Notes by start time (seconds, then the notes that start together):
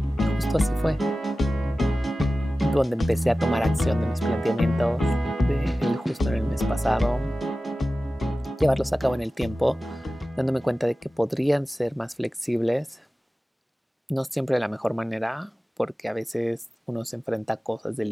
Already playing: C#2
0.04 C#3
0.19 A1 A2 E3 G#3 C#4 E4 G#4, closed hi-hat
0.43 G#3 C#4 E4 G#4, closed hi-hat
0.59 G#1 G#2 B3 D#4 F#4, kick, cross-stick, closed hi-hat
0.84 C#3
0.99 E3 G#3 C#4 E4 G#4, closed hi-hat
1.23 G#3 C#4 E4 G#4, closed hi-hat
1.39 C#2 C#3 E3 G#3 C#4, closed hi-hat
1.64 C#3
1.79 B1 B2 E3 G#3 C#4 E4 G#4, closed hi-hat
2.04 C#3 G#3 C#4 E4 G#4, closed hi-hat
2.20 C#2 C#3, kick, cross-stick, closed hi-hat
2.44 C#3
2.60 E3 G#3 C#4 E4 G#4, cross-stick, closed hi-hat
2.84 closed hi-hat
3.00 E2 E3, closed hi-hat
3.25 E2 B2
3.40 E3 G#3 B3 E4 G#4, closed hi-hat
3.64 D#2 E2 B2 D#3 G#3 B3 E4 G#4, closed hi-hat
3.80 E2 E3 B3 D#4 F#4, kick, cross-stick, closed hi-hat
4.05 E2 B2
4.20 E3 G#3 B3 E4 G#4, closed hi-hat
4.45 G#3 B3 E4 G#4, closed hi-hat
4.59 E2 E3 F#3 A3 C#4
4.85 E2 B2
5.00 C#2 C#3 E3 G#3 B3 E4 G#4
5.25 E2 B2 G#3 B3 E4 G#4
5.40 B1 B2, kick
5.66 E2 B2, snare
5.81 E3 G#3 B3 E4 G#4, snare
6.06 snare
6.20 C#2 C#3 G#3 C#4 E4, closed hi-hat
6.45 C#3
6.60 A1 A2 E3 G#3 C#4 E4 G#4, closed hi-hat
6.84 G#3 C#4 E4 G#4, closed hi-hat
6.99 G#1 G#2, kick, cross-stick, closed hi-hat
7.25 C#3
7.41 E3 G#3 C#4 E4 G#4, closed hi-hat
7.64 G#3 C#4 E4 G#4, closed hi-hat
7.80 C#2 C#3, closed hi-hat
8.05 C#3
8.20 B1 B2 E3 G#3 C#4 E4 G#4, cross-stick, closed hi-hat
8.45 C#3 G#3 C#4 E4 G#4, closed hi-hat
8.61 C#2 C#3, kick, cross-stick, closed hi-hat
8.86 C#3
9.01 E3 G#3 C#4 E4 G#4, closed hi-hat
9.25 closed hi-hat
9.40 E2 E3 B3 E4 G#4, closed hi-hat
9.65 E2 B2
9.81 E3 G#3 B3 E4 G#4, closed hi-hat
10.05 D#2 E2 B2 D#3 G#3 B3 E4 G#4, closed hi-hat
10.20 E2 E3, kick, cross-stick, closed hi-hat
10.45 E2 B2
10.61 E3 G#3 B3 E4 G#4, closed hi-hat
10.86 G#3 B3 E4 G#4, closed hi-hat
11.01 E2 E3
11.26 E2 B2
11.41 C#2 C#3 E3 G#3 B3 E4 G#4
11.66 E2 B2 G#3 B3 E4 G#4
11.81 B1 B2, kick
12.06 E2 B2, snare
12.22 E3 G#3 B3 E4 G#4, snare
12.46 snare